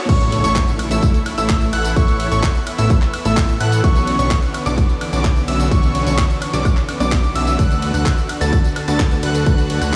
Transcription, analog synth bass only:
0.09 0.42 A1 medium
0.44 0.59 A1 medium
0.91 1.06 A1 medium
1.38 1.71 A1 loud
1.73 1.94 A1 medium
1.96 2.29 A1 loud
2.32 2.47 A1 loud
2.79 2.94 A1 medium
3.25 3.58 A1 loud
3.61 3.82 A2 loud
3.84 4.17 B1 loud
4.19 4.34 B1 loud
4.66 4.81 B1 medium
5.13 5.46 B1 loud
5.48 5.69 B1 loud
5.71 6.04 B1 loud
6.07 6.22 B1 loud
6.53 6.68 B1 medium
7.00 7.33 B1 loud
7.35 7.57 B1 loud
7.59 7.92 D2 loud
7.94 8.09 D2 loud
8.41 8.56 D2 loud
8.88 9.21 D2 loud
9.23 9.44 D2 loud
9.46 9.79 D2 loud
9.82 9.95 D2 medium

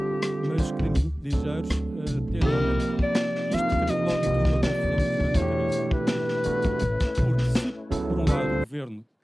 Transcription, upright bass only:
0.59 muted upright bass stroke soft
0.80 0.94 A1 medium
0.97 1.15 D2 medium
1.17 muted upright bass stroke soft
1.34 1.66 D#2 medium
1.69 1.88 D2 medium
2.07 2.25 C2 medium
2.28 2.41 A1 medium
2.43 2.76 C2 medium
3.54 muted upright bass stroke soft
3.73 3.87 D#2 medium
4.10 muted upright bass stroke soft
4.26 4.59 C2 medium
4.63 muted upright bass stroke soft
4.83 4.97 D#2 medium
5.20 5.34 D2 medium
5.35 5.68 E2 medium
6.46 muted upright bass stroke soft
6.65 6.80 E2 medium
6.82 7.00 A1 medium
7.02 muted upright bass stroke soft
7.19 7.51 B1 medium
7.91 8.24 C#2 medium
8.28 8.61 D2 loud

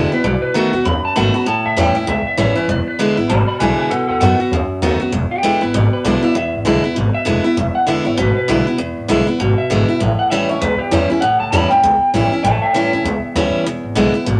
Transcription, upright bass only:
0.24 0.40 B1 medium
0.42 muted upright bass stroke medium
0.55 0.70 B1 medium
0.72 0.83 D#2 medium
0.86 1.01 D#2 medium
1.05 muted upright bass stroke medium
1.17 1.32 G#1 medium
1.46 1.62 A1 medium
1.65 1.76 C#2 medium
1.77 1.93 E2 medium
2.08 2.24 C#2 medium
2.26 muted upright bass stroke medium
2.38 2.54 A1 medium
2.68 2.84 E1 loud
2.87 muted upright bass stroke medium
2.99 3.15 E1 medium
3.18 3.28 G#1 medium
3.30 3.46 G#1 loud
3.48 muted upright bass stroke medium
3.61 3.76 B1 medium
3.91 4.07 B1 loud
4.09 4.20 D#2 medium
4.21 4.37 F#2 medium
4.52 4.68 D#2 medium
4.70 muted upright bass stroke medium
4.82 4.98 D#2 medium
5.01 muted upright bass stroke medium
5.12 5.28 E1 medium
5.31 muted upright bass stroke medium
5.43 5.59 E1 medium
5.62 5.72 G#1 medium
5.74 5.90 G#1 loud
5.93 muted upright bass stroke medium
6.05 6.20 B1 medium
6.23 muted upright bass stroke medium
6.35 6.51 E1 loud
6.54 6.64 G#1 medium
6.65 6.81 B1 medium
6.97 7.12 G#1 medium
7.15 muted upright bass stroke medium
7.27 7.42 E1 medium
7.45 muted upright bass stroke medium
7.57 7.73 E1 medium
7.76 muted upright bass stroke medium
7.88 8.03 E1 medium
8.07 8.17 G#1 medium
8.19 8.34 G#1 medium
8.37 muted upright bass stroke medium
8.49 8.65 B1 medium
8.68 muted upright bass stroke medium
8.79 8.95 E1 loud
8.98 9.08 G#1 medium
9.10 9.26 B1 medium
9.28 muted upright bass stroke medium
9.41 9.56 G#1 medium
9.59 muted upright bass stroke medium
9.71 9.86 G#1 medium
10.01 10.16 A1 loud
10.19 muted upright bass stroke medium
10.31 10.47 A1 medium
10.49 10.60 C#2 medium
10.62 10.77 C#2 loud
10.80 muted upright bass stroke medium
10.92 11.08 E2 medium
11.11 muted upright bass stroke medium
11.23 11.38 A1 medium
11.41 11.51 C#2 medium
11.53 11.68 E2 medium
11.83 11.99 C#2 medium
12.01 muted upright bass stroke medium
12.14 12.29 A1 medium
12.32 muted upright bass stroke medium
12.44 12.60 A1 medium
12.62 muted upright bass stroke medium
12.74 12.90 A1 medium
12.93 13.03 C#2 medium
13.04 13.20 C#2 loud
13.23 muted upright bass stroke medium
13.35 13.51 D2 medium
13.54 muted upright bass stroke medium
13.65 13.81 E1 medium
13.83 13.94 G#1 medium
13.96 14.12 B1 medium
14.14 muted upright bass stroke medium
14.27 14.39 G#1 medium

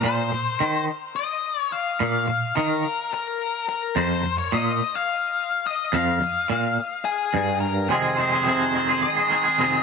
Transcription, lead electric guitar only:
0.03 0.84 C5 medium
1.16 1.61 D#5 medium
1.61 1.74 C#5 medium
1.72 2.59 F5 loud
2.56 3.13 A#4 loud
3.14 3.65 A#4 medium
3.69 3.98 A#4 medium
3.97 4.38 C5 medium
4.38 4.52 C#5 medium
4.53 4.96 D#5 loud
4.95 5.67 F5 loud
5.67 5.95 D#5 medium
5.94 7.30 F5 medium
7.05 7.60 G#4 medium
7.60 7.89 A#4 medium
7.89 8.16 G#4 medium
8.17 8.44 C5 medium
8.45 9.02 C5 medium
9.02 9.82 D#5 medium

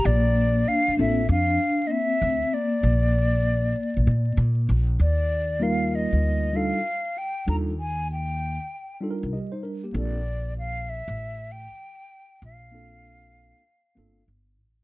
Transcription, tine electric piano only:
0.97 1.22 A#3 medium
0.97 1.23 C4 medium
0.97 1.23 D4 medium
0.97 1.23 F4 medium
0.97 1.24 A4 medium
5.60 6.49 G3 medium
5.60 6.50 A#3 medium
5.60 6.50 D#4 medium
5.60 6.51 F4 medium
5.60 6.51 A#4 medium
6.53 6.79 G3 medium
6.53 6.79 D4 medium
6.53 6.79 D#4 medium
6.53 6.80 F4 medium
6.53 6.80 A4 medium
7.46 7.71 G3 medium
7.46 7.72 D4 medium
7.46 7.72 D#4 medium
7.46 7.73 F4 medium
7.46 7.73 A4 medium
9.01 9.90 G3 medium
9.01 9.33 D4 medium
9.01 9.33 D#4 medium
9.01 9.33 F4 medium
9.01 9.11 A4 medium
9.11 9.37 A#4 medium
9.33 9.53 G4 soft
9.33 9.52 D#5 medium
9.52 9.63 D#4 medium
9.52 9.63 C5 medium
9.63 9.83 D4 medium
9.63 9.83 A#4 medium
9.84 9.91 A#3 soft
9.84 10.13 G4 medium
9.93 10.18 A#3 medium
9.93 10.19 C4 medium
9.93 10.19 D4 medium
9.93 10.20 F4 medium
9.93 10.20 A4 medium
12.71 13.61 A#3 medium
12.71 13.61 C4 medium
12.71 13.62 D4 medium
12.71 13.62 F4 soft
12.71 13.63 A4 medium
13.95 14.21 A#3 medium
13.95 14.21 C4 medium
13.95 14.21 D4 medium
13.95 14.22 F4 medium
13.95 14.22 A4 medium

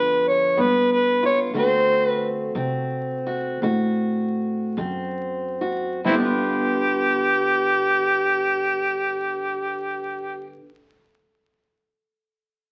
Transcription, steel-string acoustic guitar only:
0.00 0.19 G2 medium
0.00 1.52 D3 medium
0.00 0.56 B3 medium
0.00 1.55 D4 medium
0.00 1.21 F4 medium
0.57 1.15 G2 medium
0.57 1.50 B3 medium
1.23 1.51 F4 medium
1.54 2.14 D3 medium
1.54 6.00 A3 medium
1.54 2.55 C4 medium
1.54 3.25 F#4 medium
2.55 3.18 D3 medium
2.55 4.77 C4 medium
3.27 3.62 F#4 medium
3.63 4.31 D3 medium
3.63 5.60 F#4 medium
4.77 5.52 D3 medium
4.77 6.00 C4 medium
5.61 6.00 F#4 medium
6.04 10.55 G2 medium
6.10 10.60 D3 medium
6.15 10.65 B3 medium
6.19 10.70 D4 medium
6.25 10.75 F4 medium

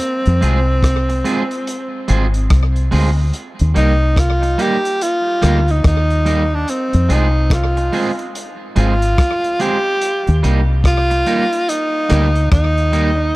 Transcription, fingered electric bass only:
0.27 0.41 F2 loud
0.43 1.22 C2 medium
2.10 2.47 G#1 medium
2.51 2.89 C2 medium
2.93 3.31 D2 medium
3.61 3.75 D#2 loud
3.77 4.56 C2 loud
5.44 5.81 D2 medium
5.85 6.64 D#2 medium
6.94 7.08 F2 loud
7.10 7.89 C2 medium
8.77 9.15 G#1 medium
10.28 10.42 D#2 loud
10.44 11.23 C2 medium
12.11 12.49 D2 medium
12.52 13.31 D#2 medium

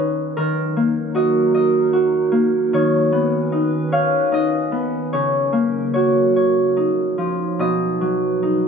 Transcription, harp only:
0.00 0.43 B3 medium
0.00 0.42 C#4 medium
0.00 2.67 D#4 medium
0.00 0.43 B4 medium
0.00 1.47 C#5 medium
0.00 0.43 B5 medium
0.37 2.72 D#3 medium
0.37 2.49 A#4 medium
0.77 2.31 A#3 medium
1.15 1.93 F#4 medium
1.15 1.54 D#5 medium
1.55 3.33 D#5 medium
1.93 3.99 F#4 medium
2.32 3.18 A#3 medium
2.73 5.18 D#3 medium
2.73 3.92 C#5 medium
3.12 4.71 B3 medium
3.52 4.32 D#4 medium
3.92 5.12 C#5 medium
3.92 5.59 F5 medium
4.32 6.76 D#4 medium
4.32 6.12 D#5 medium
4.72 5.59 B3 medium
5.13 6.82 C#3 medium
5.13 5.93 C#5 medium
5.53 7.65 A#3 medium
5.94 7.24 F#4 medium
5.94 6.36 C#5 medium
6.36 8.27 C#5 medium
6.77 8.42 D#4 medium
7.18 7.64 F3 medium
7.59 8.67 B2 medium
7.59 8.67 D#5 medium
8.01 8.67 F#3 medium
8.43 8.67 D#4 medium

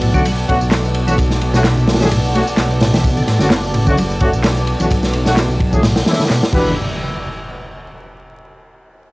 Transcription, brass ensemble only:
0.14 0.22 A3 medium
0.14 0.22 C#4 medium
0.14 0.22 D4 medium
0.14 0.22 F#4 loud
0.48 0.57 A3 loud
0.48 0.57 C#4 medium
0.48 0.57 D4 medium
0.48 0.57 F#4 loud
1.07 1.15 A3 medium
1.07 1.15 C#4 medium
1.07 1.15 D4 medium
1.07 1.15 F#4 medium
1.54 1.62 A3 loud
1.54 1.62 C#4 medium
1.54 1.62 D4 medium
1.54 1.62 F#4 loud
2.01 2.08 A3 medium
2.01 2.08 C#4 medium
2.01 2.08 D4 medium
2.01 2.08 G#4 medium
2.34 2.44 A3 loud
2.34 2.44 C#4 medium
2.34 2.43 D4 medium
2.34 2.44 F#4 loud
3.40 3.48 A3 medium
3.40 3.48 C#4 medium
3.40 3.48 D4 medium
3.40 3.48 F#4 medium
3.87 3.94 A3 loud
3.87 3.94 C#4 medium
3.87 3.94 D4 medium
3.87 3.94 F#4 loud
4.21 4.30 A3 medium
4.21 4.30 C#4 medium
4.21 4.30 D4 medium
4.21 4.30 F#4 loud
4.80 4.87 A3 medium
4.80 4.87 C#4 medium
4.80 4.87 D4 medium
4.80 4.87 F#4 medium
5.26 5.34 A3 medium
5.26 5.34 C#4 medium
5.26 5.34 D4 medium
5.26 5.34 F#4 loud
5.73 5.80 A3 medium
5.73 5.80 C#4 medium
5.73 5.80 D4 medium
5.73 5.80 G#4 medium
6.07 6.21 A3 medium
6.07 6.21 C#4 medium
6.07 6.21 D4 medium
6.07 6.21 E4 medium
6.53 6.71 D4 medium
6.53 6.71 F#4 medium
6.53 6.71 G4 medium
6.53 6.71 B4 loud

